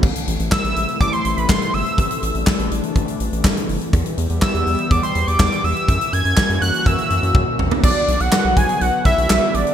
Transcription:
<<
  \new Staff \with { instrumentName = "Analog synth lead" } { \time 4/4 \key a \dorian \tempo 4 = 123 r4 e'''4 d'''16 c'''8 b''16 c'''8 e'''8~ | e'''8 r2. r8 | r4 e'''4 d'''16 c'''8 d'''8. e'''8~ | e'''8 gis'''4 fis'''8 e'''4. r8 |
\key b \dorian d''8. fis''8. gis''8 fis''8 e''4 d''8 | }
  \new Staff \with { instrumentName = "Analog synth pad" } { \time 4/4 \key a \dorian << { e'1 | d'1 | g'1 | fis'1 |
\key b \dorian fis'1 | } \\ { <c e a>1~ | <c e a>1 | <g b>1 | <ais cis'>1 |
<d fis b>1 | } >> }
  \new Staff \with { instrumentName = "Analog synth bass" } { \clef bass \time 4/4 \key a \dorian a,,16 r16 a,,16 a,,16 r16 a,,16 a,,16 r16 a,,16 r16 a,,16 a,,16 a,,16 r16 g,,16 r16 | a,,16 r16 a,,16 a,,16 r16 a,,16 a,,16 r16 a,,16 r16 a,,16 a,,16 a,,16 r16 fis,,16 r16 | e,16 r16 e,16 e,16 r16 e,16 e,16 r16 e,16 r16 e,16 e,16 e,16 r16 e,16 r16 | fis,16 r16 fis,16 fis,16 r16 fis,16 fis,16 r16 fis,16 r16 fis,16 fis,16 fis,16 r16 ais,,16 r16 |
\key b \dorian b,,16 r16 b,,16 b,,16 r16 b,,16 b,,16 r16 b,,16 r16 b,,16 b,,16 b,,16 r16 a,,16 r16 | }
  \new DrumStaff \with { instrumentName = "Drums" } \drummode { \time 4/4 <cymc bd>16 hh16 hh16 hh16 <hc bd sn>16 hh16 hh16 hh16 <hh bd>16 hh16 hh16 hh16 <hc bd sn>16 hh16 hho16 hh16 | <hh bd>16 hh16 hh16 hh16 <hc bd sn>16 hh16 hh16 hh16 <hh bd>16 hh16 hh16 hh16 <hc bd sn>16 hh16 hho16 hh16 | <hh bd>16 hh16 hh16 hh16 <hc bd sn>16 hh16 hho16 hh16 <hh bd>16 hh16 hh16 hh16 <hc bd sn>16 hh16 hho16 hh16 | <hh bd>16 hh16 hh16 hh16 <hc bd sn>16 hh16 hh16 hh16 <hh bd>16 hh16 hh16 hh16 <bd tommh>8 toml16 tomfh16 |
<cymc bd>8 hh16 hh16 <hc sn>8 <hh bd>16 hh16 hh8 <hh bd>16 hh16 <hc sn>8 hh16 hh16 | }
>>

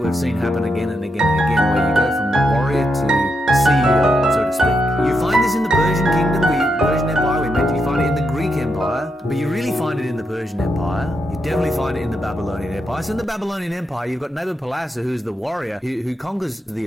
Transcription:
\new Staff \with { instrumentName = "Grand piano" } { \time 3/4 \key ees \minor \tempo 4 = 154 << { <d'' d'''>2~ <d'' d'''>8 r8 | <bes'' bes'''>8 <aes'' aes'''>8 <ges'' ges'''>8 <f'' f'''>8 <ges'' ges'''>4 | <aes'' aes'''>2 <bes'' bes'''>4 | <aes'' aes'''>8 <ges'' ges'''>8 <fes'' fes'''>8 <ees'' ees'''>8 <fes'' fes'''>4 |
<fis'' fis'''>2 <b'' b'''>4 | <bes'' bes'''>4 <aes'' aes'''>4 <ges'' ges'''>8 <f'' f'''>8 | <ees'' ees'''>4 <ges'' ges'''>4 <f'' f'''>4 | <f'' f'''>2 <ees'' ees'''>4~ |
<ees'' ees'''>2 r4 | r2 <ges' bes' ees''>4~ | <ges' bes' ees''>2. | } \\ { f,4 <bes f'>2 | ees,4 <c' ees'>2 | des,4 <des' f'>2 | des,4 <des' ges'>2 |
b,,4 <dis' fis'>2 | aes,,4 <ees' f'>2 | a,,4 <ees' ges'>4 <bes,, ces' d' aes'>4 | ees,4 <ees' ges'>2 |
bes,4 <ees' ges'>2 | <ees,, bes,,>2.~ | <ees,, bes,,>2. | } >> }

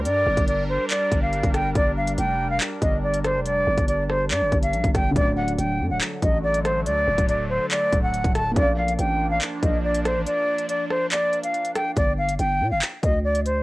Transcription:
<<
  \new Staff \with { instrumentName = "Flute" } { \time 4/4 \key g \minor \tempo 4 = 141 d''4 d''8 c''8 d''8. f''8. g''8 | d''8 f''8 g''8. f''16 r8 ees''8 d''8 c''8 | d''4 d''8 c''8 d''8. f''8. g''8 | d''8 fis''8 g''8. fis''16 r8 ees''8 d''8 c''8 |
d''4 d''8 c''8 d''8. fis''8. a''8 | d''8 f''8 g''8. f''16 r8 ees''8 d''8 c''8 | d''4 d''8 c''8 d''8. f''8. g''8 | d''8 f''8 g''8. f''16 r8 ees''8 d''8 c''8 | }
  \new Staff \with { instrumentName = "Felt piano" } { \time 4/4 \key g \minor r1 | r1 | r1 | <d fis a d''>1~ |
<d fis a d''>1 | <bes bes' d'' f''>1~ | <bes bes' d'' f''>1 | r1 | }
  \new Staff \with { instrumentName = "Analog synth pad" } { \time 4/4 \key g \minor <g d' bes'>1~ | <g d' bes'>1~ | <g d' bes'>1 | <d fis a>1~ |
<d fis a>1 | <f bes d'>1~ | <f bes d'>1 | r1 | }
  \new Staff \with { instrumentName = "808-style bass" } { \clef bass \time 4/4 \key g \minor g,8 g,,16 g,,4 r8. g,,8. g,,8. | g,,4 f,,4 r8 g,,4~ g,,16 f,,16~ | f,,8 g,,16 g,,4~ g,,16 g,16 g,,16 g,,8 bes,,16 g,,16 g,,8 | d,,4 d,,8 fis,16 d,,16 r8 a,,4. |
d,8 d,,16 d,,4 r8. d,,8. d,,8. | bes,,4 a,,4 r8 bes,,4~ bes,,16 a,,16 | r1 | g,,4 g,,8 bes,16 g,,16 r8 d,4. | }
  \new DrumStaff \with { instrumentName = "Drums" } \drummode { \time 4/4 hh8. <hh bd>16 hh4 <hc hh>8 <hh bd>8 hh16 <hh bd>16 <hh ss>8 | <hh bd>8. hh16 hh4 <hc hh>8 <hh bd>8 r16 hh16 <hh ss>8 | hh8. <hh bd>16 hh8 ss8 <hc hh>8 <hh bd>16 hh16 hh16 <hh bd>16 <hh bd ss>8 | <hh bd>8. hh16 hh4 <hc hh>8 <hh bd>8 r16 hh16 <hh ss>8 |
hh8. <hh bd>16 hh4 <hc hh>8 <hh bd>8 hh16 <hh bd>16 <hh ss>8 | <hh bd>8. hh16 hh4 <hc hh>8 <hh bd>8 r16 hh16 <hh ss>8 | hh8. hh16 hh8 ss8 <hc hh>8 hh16 hh16 hh16 hh16 <hh ss>8 | <hh bd>8. hh16 hh4 <hc hh>8 <hh bd>8 r16 hh16 hh8 | }
>>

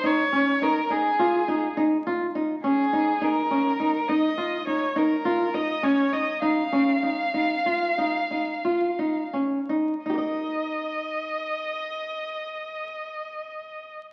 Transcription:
<<
  \new Staff \with { instrumentName = "Violin" } { \time 11/8 \key des \lydian \tempo 4 = 100 des''4 bes'8 aes'4. r4. aes'4 | bes'4. ees''4 des''8 bes'4 ees''8 des''8 ees''8 | f''1~ f''8 r4 | ees''1~ ees''4. | }
  \new Staff \with { instrumentName = "Nylon-string guitar" } { \time 11/8 \key des \lydian ees'8 des'8 ees'8 ees'8 f'8 ees'8 ees'8 f'8 ees'8 des'8 ees'8 | ees'8 des'8 ees'8 ees'8 f'8 ees'8 ees'8 f'8 ees'8 des'8 ees'8 | ees'8 des'8 ees'8 ees'8 f'8 ees'8 ees'8 f'8 ees'8 des'8 ees'8 | <ees' g' bes' ees''>1~ <ees' g' bes' ees''>4. | }
>>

